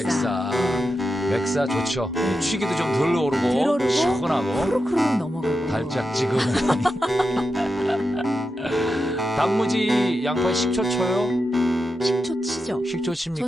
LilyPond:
<<
  \new Staff \with { instrumentName = "Marimba" } { \time 7/8 \key e \dorian \tempo 4 = 128 b4 g'8 b4 g'8 b8 | cis'4 a'8 cis'4 g'8 b8 | b4 g'8 b4 g'8 b8 | cis'4 a'8 cis'4 g'8 b8 |
b4 g'8 b4 g'8 b8 | cis'4 a'8 cis'4 g'8 b8 | b4 fis'8 b4 fis'8 b8 | b4 g'8 b4 g'8 b8 | }
  \new Staff \with { instrumentName = "Baritone saxophone" } { \clef bass \time 7/8 \key e \dorian g,8 r8 b,4 g,4. | a,8 r8 e,4 a,4. | g,8 r8 b,4 g,4. | a,8 r8 e,4 a,4. |
g,8 r8 b,4 g,4. | a,8 r8 e,4 a,4. | b,8 r8 fis,4 b,4. | e,4 b,8 r8 e,8 r4 | }
>>